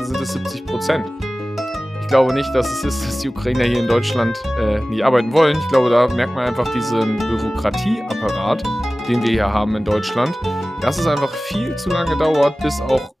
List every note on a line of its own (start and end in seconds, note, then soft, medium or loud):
0.10 0.45 F#2 medium
0.10 0.47 F#3 medium
0.14 0.20 C#5 medium
0.22 0.27 C#5 medium
0.29 0.48 C#4 soft
0.29 0.48 F#4 soft
0.29 0.49 A4 soft
0.29 0.35 C#5 medium
0.36 0.42 C#5 medium
0.45 0.49 C#5 medium
0.49 0.78 C#4 soft
0.49 0.78 F#4 soft
0.49 0.78 A4 medium
0.49 0.57 C#5 medium
0.65 1.01 F#2 medium
0.65 1.02 C#3 medium
0.65 1.05 A4 medium
0.85 1.02 C#4 soft
0.85 1.02 F#4 soft
0.85 1.03 A4 soft
1.03 1.17 C#4 soft
1.03 1.17 F#4 soft
1.03 1.18 A4 soft
1.20 1.55 G#2 medium
1.20 1.56 G#3 medium
1.20 1.58 G#4 medium
1.39 1.57 D#4 soft
1.39 1.57 G#4 soft
1.39 1.57 C5 soft
1.58 1.86 D#4 soft
1.58 1.87 G#4 soft
1.58 1.87 C5 medium
1.58 1.74 E5 medium
1.74 2.09 G#2 medium
1.74 2.11 D#3 medium
1.74 2.08 D#5 medium
1.94 2.09 D#4 soft
1.94 2.09 G#4 soft
1.94 2.10 C5 soft
2.10 2.25 D#4 soft
2.10 2.25 G#4 soft
2.10 2.25 C5 soft
2.10 2.28 F#5 medium
2.28 2.64 C#2 medium
2.28 2.63 C#3 medium
2.28 2.62 E5 medium
2.46 2.62 C#4 soft
2.46 2.61 E4 soft
2.46 2.62 G#4 soft
2.62 2.92 C#4 soft
2.62 2.92 E4 soft
2.62 2.93 G#4 medium
2.62 2.83 D#5 medium
2.82 3.18 C#2 medium
2.82 3.18 G#3 medium
2.82 3.21 C#5 medium
3.00 3.16 C#4 soft
3.00 3.18 E4 soft
3.00 3.18 G#4 soft
3.18 3.32 C#4 soft
3.18 3.33 E4 soft
3.18 3.33 G#4 soft
3.35 3.71 G#1 medium
3.35 3.71 G#3 medium
3.53 3.70 F#4 soft
3.53 3.70 G#4 soft
3.53 3.71 C5 soft
3.53 3.63 C5 medium
3.63 3.73 C#5 medium
3.72 4.01 F#4 soft
3.72 4.01 G#4 soft
3.72 4.02 C5 soft
3.72 3.91 C5 medium
3.90 4.25 G#1 medium
3.90 4.26 D#3 medium
3.90 4.09 G#4 medium
4.08 4.24 F#4 medium
4.08 4.25 G#4 soft
4.08 4.25 C5 medium
4.08 4.44 C5 medium
4.25 4.41 F#4 soft
4.25 4.41 G#4 soft
4.25 4.41 C5 soft
4.44 4.80 C#2 medium
4.44 4.80 C#3 medium
4.44 5.14 C#5 medium
4.62 4.79 C#4 soft
4.62 4.80 E4 soft
4.62 4.80 G#4 soft
4.80 5.10 C#4 soft
4.80 5.11 E4 soft
4.80 5.11 G#4 medium
5.01 5.36 G#3 medium
5.18 5.34 C#4 soft
5.18 5.34 E4 soft
5.18 5.34 G#4 soft
5.18 5.35 G#5 medium
5.35 5.50 C#4 soft
5.35 5.50 E4 soft
5.35 5.50 G#4 soft
5.35 5.53 C5 medium
5.54 5.66 F#2 medium
5.54 5.90 F#3 medium
5.54 5.72 B4 medium
5.72 5.88 F#4 soft
5.72 5.88 G#4 soft
5.72 5.89 A4 medium
5.72 6.07 C#5 medium
5.89 6.19 F#4 soft
5.89 6.19 G#4 medium
5.89 6.20 A4 medium
6.08 6.32 F#2 medium
6.08 6.44 C#3 medium
6.08 6.44 C#5 medium
6.26 6.45 F#4 medium
6.26 6.44 G#4 soft
6.26 6.45 A4 medium
6.45 6.57 F#2 medium
6.45 6.60 F#4 soft
6.45 6.60 G#4 soft
6.45 6.61 A4 medium
6.45 6.63 A4 medium
6.62 6.74 D2 loud
6.62 6.99 D3 medium
6.62 7.02 A4 medium
6.82 6.99 C#4 soft
6.82 6.99 D4 soft
6.82 7.00 F#4 medium
7.00 7.29 C#4 medium
7.00 7.29 D4 soft
7.00 7.30 F#4 medium
7.00 7.19 G#4 medium
7.18 7.41 D2 medium
7.18 7.53 A3 medium
7.18 7.57 A4 medium
7.36 7.54 C#4 soft
7.36 7.54 D4 soft
7.36 7.54 F#4 medium
7.54 7.66 D2 medium
7.54 7.69 C#4 soft
7.54 7.69 D4 soft
7.54 7.69 F#4 soft
7.71 7.83 B1 medium
7.71 8.08 B2 medium
7.71 8.06 F#4 medium
7.90 8.07 A3 soft
7.90 8.07 B3 soft
7.90 8.08 D4 soft
8.08 8.37 A3 medium
8.08 8.37 B3 soft
8.08 8.37 D4 medium
8.08 8.28 D5 loud
8.25 8.49 B1 medium
8.25 8.62 F#3 medium
8.25 8.61 C#5 medium
8.46 8.61 A3 medium
8.46 8.61 B3 soft
8.46 8.62 D4 medium
8.62 8.73 B1 medium
8.62 8.77 A3 soft
8.62 8.77 B3 soft
8.62 8.77 D4 soft
8.62 8.80 B4 loud
8.79 8.91 C#2 medium
8.79 9.15 C#3 medium
8.83 8.89 G#4 medium
8.90 8.96 G#4 medium
8.98 9.15 G#3 soft
8.98 9.16 C#4 soft
8.98 9.16 F4 soft
8.98 9.03 G#4 medium
9.04 9.11 G#4 medium
9.14 9.32 G#3 medium
9.14 9.46 C#4 soft
9.14 9.46 F4 medium
9.14 9.19 G#4 medium
9.21 9.26 G#4 soft
9.33 9.57 C#2 medium
9.33 9.51 G#3 medium
9.53 9.69 G#3 soft
9.53 9.70 C#4 soft
9.53 9.70 F4 soft
9.70 9.82 F2 medium
9.70 9.85 G#3 soft
9.70 9.85 C#4 soft
9.70 9.85 F4 soft
9.87 9.99 F#2 medium
9.87 10.24 F#3 medium
9.87 10.07 A4 medium
10.07 10.24 F#4 soft
10.07 10.24 G#4 soft
10.07 10.24 A4 soft
10.07 10.26 A4 medium
10.25 10.54 F#4 soft
10.25 10.54 G#4 soft
10.25 10.54 A4 medium
10.25 10.42 B4 medium
10.42 10.66 F#2 medium
10.42 10.78 C#3 medium
10.42 10.60 A4 medium
10.61 10.77 F#4 medium
10.61 10.77 G#4 soft
10.61 10.77 A4 soft
10.61 10.80 B4 medium
10.78 10.90 F#2 medium
10.78 10.93 F#4 soft
10.78 10.93 G#4 soft
10.78 10.93 A4 soft
10.82 10.98 C#5 medium
10.96 11.08 B1 medium
10.96 11.32 B3 medium
10.96 11.15 D5 medium
11.15 11.32 B4 soft
11.15 11.33 B4 medium
11.15 11.32 C#5 soft
11.15 11.33 D5 soft
11.33 11.62 B4 soft
11.33 11.50 C#5 medium
11.33 11.62 C#5 soft
11.33 11.62 D5 medium
11.51 11.74 B1 medium
11.51 11.86 F#3 medium
11.51 11.86 D5 medium
11.70 11.87 B4 medium
11.70 11.88 C#5 soft
11.70 11.88 D5 soft
11.86 11.98 B1 medium
11.86 12.02 B4 soft
11.86 12.03 C#5 soft
11.86 12.03 D5 medium
11.90 12.06 C#5 medium
12.05 12.17 C#2 medium
12.05 12.41 C#4 medium
12.05 12.23 B4 medium
12.24 12.40 G#4 soft
12.24 12.41 C#5 soft
12.24 12.32 C#5 medium
12.24 12.42 F5 medium
12.34 12.42 A4 medium
12.42 12.70 G#4 medium
12.42 12.48 G#4 medium
12.42 12.71 C#5 soft
12.42 12.71 F5 medium
12.59 12.82 C#2 medium
12.59 12.94 G#3 medium
12.59 12.85 F4 medium
12.78 12.93 G#4 soft
12.78 12.94 C#5 medium
12.78 12.94 F5 medium
12.89 12.96 A4 medium
12.94 13.06 F2 medium
12.94 13.09 G#4 soft
12.94 13.09 B4 medium
12.94 13.09 C#5 soft
12.94 13.09 F5 soft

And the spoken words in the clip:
sind es 70 Prozent? Ich glaube nicht, dass es ist, dass die Ukrainer hier in Deutschland äh, nicht arbeiten wollen. Ich glaube, da merkt man einfach diesen Bürokratieapparat, den wir hier haben in Deutschland, dass es einfach viel zu lange dauert, bis auch